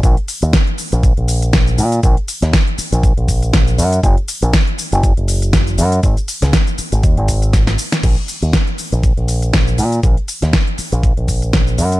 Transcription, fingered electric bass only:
X:1
M:4/4
L:1/16
Q:"Swing 16ths" 1/4=120
K:Gblyd
V:1 name="Fingered electric bass" clef=bass
B,,, z2 E,, z3 B,,,2 B,,,4- B,,, B,,2 | B,,, z2 E,, z3 B,,,2 B,,,4- B,,, G,,2 | G,,, z2 B,,, z3 G,,,2 G,,,4- G,,, G,,2 | A,,, z2 D,, z3 A,,, E,, A,,,4- A,,, z2 |
B,,, z2 E,, z3 B,,,2 B,,,4- B,,, B,,2 | B,,, z2 E,, z3 B,,,2 B,,,4- B,,, G,,2 |]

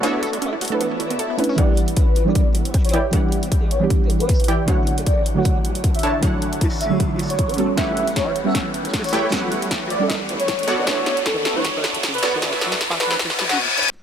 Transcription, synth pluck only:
X:1
M:4/4
L:1/16
Q:"Swing 16ths" 1/4=155
K:Edor
V:1 name="Synth pluck"
[A,DEB]6- [A,DEB] [A,DEB]6- [A,DEB] [A,CDEB]2 | [E,G,B,DG]6- [E,G,B,DG] [E,G,B,DG]8- [E,G,B,DG] | [E,G,B,DG]6- [E,G,B,DG] [E,G,B,DG]8- [E,G,B,DG] | [D,F,A,Fc]6- [D,F,A,Fc] [D,F,A,Fc]8- [D,F,A,Fc] |
[D,F,A,Fc]6- [D,F,A,Fc] [D,F,A,Fc]6- [D,F,A,Fc] [G,B,CFA]2 | [G,B,CAf]6- [G,B,CAf] [G,B,CAf]8- [G,B,CAf] | [G,B,CAf]6- [G,B,CAf] [G,B,CAf]6- [G,B,CAf] z2 | [A,DEB]6- [A,DEB] [A,DEB]8- [A,DEB] |
[A,DEB]6- [A,DEB] [A,DEB]6- [A,DEB] [A,CDEB]2 |]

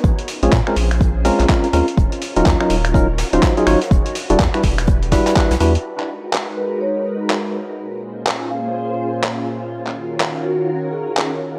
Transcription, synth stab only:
X:1
M:4/4
L:1/16
Q:"Swing 16ths" 1/4=124
K:A#phr
V:1 name="Synth stab"
z3 [G,^B,CEG] z [G,B,CEA] z4 [G,B,CEA]2 [G,B,CEA] z [G,B,CEA] z | z3 [F,CDEA]2 [F,CDEA] z2 [F,CDEA] z2 [F,CDE^B]2 [F,CDEG] [F,CDEc] z | z3 [=G,=D=EF=A] z [G,DEFB] z4 [G,DEFB]2 [G,DEFB] z [G,DEFB] z | z16 |
z16 | z16 |]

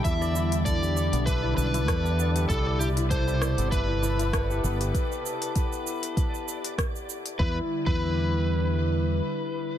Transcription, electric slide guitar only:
X:1
M:4/4
L:1/16
Q:"Swing 16ths" 1/4=98
K:Em
V:1 name="Electric slide guitar"
e4 d4 B2 B6 | A2 G2 c4 B8- | B12 z4 | B z2 B12- B |]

